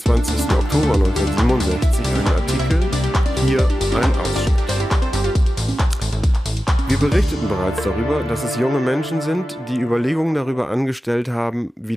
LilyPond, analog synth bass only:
\new Staff \with { instrumentName = "Analog synth bass" } { \clef bass \time 4/4 \key d \minor \tempo 4 = 136 r8 d,16 r8. d,16 d,16 r8 d,16 r8. d,16 r16 | r8 c,16 r8. c,16 c,16 r8 c,16 r8. c,16 r16 | r8 g,,16 r8. g,,16 g,,16 r8 g,,16 r8. g,,16 r16 | r8 a,,16 r8. a,,16 a,,16 r8 a,,16 r8. g,,16 r16 |
d,2. r4 | r1 | }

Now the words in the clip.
20. Oktober 1967 einen Artikel, hier ein Ausschnitt. Wir berichteten bereits darüber, dass es junge Menschen sind, die Überlegungen darüber angestellt haben, wie